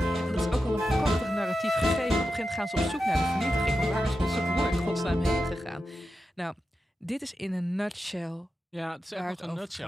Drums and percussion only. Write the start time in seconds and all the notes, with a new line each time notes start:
0.00 kick, closed hi-hat
0.14 cross-stick, closed hi-hat
0.25 closed hi-hat
0.37 kick, cross-stick, closed hi-hat
0.52 kick, cross-stick, closed hi-hat
0.67 closed hi-hat
0.78 closed hi-hat
0.90 kick, cross-stick
1.05 kick, snare
1.83 kick, snare
2.10 kick, snare
2.76 kick, snare
3.15 kick, cross-stick, crash
3.29 closed hi-hat
3.40 cross-stick, closed hi-hat
3.52 kick, closed hi-hat
3.67 kick, cross-stick, closed hi-hat
3.82 cross-stick, closed hi-hat
3.93 closed hi-hat
4.05 kick, cross-stick, closed hi-hat
4.20 kick, closed hi-hat
4.33 cross-stick
4.45 closed hi-hat
4.57 kick, cross-stick, closed hi-hat
4.72 kick, cross-stick, closed hi-hat
4.86 closed hi-hat
4.98 closed hi-hat
5.10 kick
5.25 kick, crash